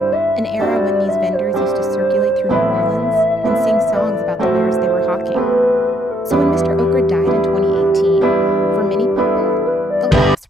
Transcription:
0.00 2.47 G1 soft
0.00 2.47 G2 medium
0.00 0.12 G3 medium
0.00 0.59 G3 medium
0.00 0.60 C4 medium
0.00 0.12 D4 soft
0.00 0.60 D4 medium
0.00 0.12 E4 medium
0.00 2.51 E4 medium
0.00 0.11 C5 medium
0.00 0.14 C5 loud
0.12 0.59 D4 soft
0.12 0.59 E4 soft
0.12 0.60 C5 soft
0.12 0.63 E5 medium
0.59 1.50 G3 medium
0.59 1.53 G3 medium
0.59 1.50 C4 medium
0.59 1.54 D4 medium
0.59 1.50 D4 medium
0.59 1.55 E4 medium
0.59 1.51 F#4 medium
0.59 1.56 C5 medium
0.59 1.10 D5 medium
1.08 1.35 E5 loud
1.33 1.56 C5 medium
1.54 2.45 G3 medium
1.54 2.50 G3 medium
1.54 2.45 C4 medium
1.54 2.46 D4 medium
1.54 2.50 D4 soft
1.54 2.50 E4 medium
1.54 2.46 G4 medium
1.54 2.50 C5 medium
1.59 2.53 C5 loud
2.49 6.27 A1 soft
2.49 3.45 A2 medium
2.49 6.27 A2 medium
2.49 4.40 E3 medium
2.49 3.40 A3 medium
2.49 3.43 A3 medium
2.49 3.41 B3 medium
2.49 3.41 C4 medium
2.49 3.44 C4 medium
2.49 3.45 E4 medium
2.49 3.41 E4 medium
2.49 3.46 B4 medium
2.49 3.96 E5 loud
3.44 4.35 A3 medium
3.44 3.93 A3 medium
3.44 4.35 B3 medium
3.44 4.36 C4 soft
3.44 3.92 C4 soft
3.44 4.36 E4 medium
3.44 3.92 E4 medium
3.44 3.91 B4 medium
3.92 4.39 A3 soft
3.92 4.40 C4 soft
3.92 4.40 E4 soft
3.92 4.40 B4 soft
3.92 4.42 D5 medium
4.39 5.35 A2 medium
4.39 6.30 E3 medium
4.39 5.31 A3 medium
4.39 5.34 A3 medium
4.39 5.31 C4 medium
4.39 5.35 C4 medium
4.39 5.36 E4 medium
4.39 5.32 F#4 medium
4.39 5.40 C5 medium
5.35 6.26 A3 medium
5.35 6.30 A3 medium
5.35 6.26 B3 medium
5.35 6.31 C4 soft
5.35 6.27 C4 medium
5.35 6.31 E4 medium
5.35 6.27 G4 medium
5.35 6.31 B4 medium
5.35 6.12 B4 medium
6.11 6.33 A4 medium
6.30 10.08 E2 medium
6.30 6.79 E3 medium
6.30 10.08 E3 medium
6.30 7.21 G3 medium
6.30 6.79 G3 medium
6.30 7.21 B3 medium
6.30 6.79 D4 medium
6.30 7.22 D4 medium
6.30 6.78 E4 medium
6.30 7.22 E4 medium
6.30 9.14 G4 medium
6.30 6.77 B4 medium
6.78 7.25 D4 soft
6.78 7.26 E4 soft
6.78 7.26 B4 soft
7.26 7.74 G3 soft
7.26 8.17 G3 medium
7.26 8.17 B3 soft
7.26 7.74 D4 medium
7.26 8.17 D4 medium
7.26 7.73 E4 medium
7.26 8.18 E4 medium
7.26 7.72 B4 medium
7.73 8.20 D4 soft
7.73 8.21 E4 soft
7.73 8.21 B4 medium
8.21 9.17 E3 medium
8.21 9.12 G3 medium
8.21 9.16 G3 medium
8.21 9.12 B3 medium
8.21 9.17 D4 medium
8.21 9.13 D4 medium
8.21 9.16 E4 medium
8.21 9.13 E4 medium
8.21 9.18 B4 medium
9.16 10.11 G3 medium
9.16 10.07 G3 medium
9.16 10.08 B3 medium
9.16 10.12 D4 medium
9.16 10.08 D4 medium
9.16 10.12 E4 medium
9.16 10.08 E4 medium
9.16 9.67 A4 medium
9.16 10.12 B4 medium
9.66 9.89 B4 medium
9.90 10.12 D5 medium
10.11 10.35 G1 loud
10.11 10.35 G2 medium
10.11 10.35 G3 medium
10.11 10.35 B3 medium
10.11 10.35 D4 medium
10.11 10.35 G4 medium
10.11 10.35 G4 loud
10.11 10.35 B4 medium
10.11 10.35 D5 medium
10.11 10.35 E5 loud
10.11 10.35 D6 medium
10.11 kick loud
10.11 crash medium

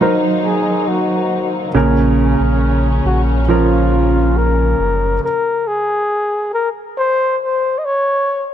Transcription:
0.00 1.77 D#3 medium
0.00 1.71 F#3 medium
0.00 1.77 F#3 medium
0.00 5.19 A#3 medium
0.00 0.02 D#4 medium
0.00 1.71 D#4 medium
0.00 1.66 D#4 medium
0.00 1.76 A#4 medium
0.00 0.17 A#4 medium
0.00 1.67 C5 medium
0.45 0.89 G#4 medium
0.88 1.53 F#4 medium
1.74 2.36 A#1 medium
1.74 3.01 A#2 medium
1.74 3.40 C#3 medium
1.74 5.20 C#3 medium
1.74 3.40 C#4 medium
1.74 5.20 C#4 medium
1.74 3.41 A#4 medium
2.40 3.01 A#1 medium
3.05 4.75 A#1 medium
3.05 3.22 F#4 medium
3.48 5.14 F3 medium
3.48 5.14 C#4 medium
3.48 4.39 F4 medium
3.48 5.15 A#4 medium
4.37 5.23 A#4 medium
4.79 5.20 F#1 medium
5.24 5.69 A#4 medium
5.68 6.53 G#4 medium
6.54 6.70 A#4 medium
6.98 7.38 C5 loud
7.43 7.80 C5 medium
7.79 7.87 D#5 medium
7.85 8.49 C#5 medium

